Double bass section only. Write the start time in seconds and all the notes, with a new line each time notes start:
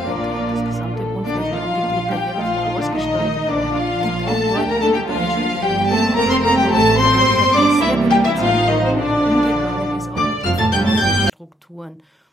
0.06 A#1
1.25 A#1
1.81 A#1
2.37 A#1
2.91 A#1
3.47 A#1
4.01 A#1
4.55 D2
5.09 D2
5.63 G1
6.17 F1
6.71 A1
7.26 G1
7.81 C2
8.39 A1
8.98 A#1
10.16 D2
10.44 F1
10.72 G1
11.01 G1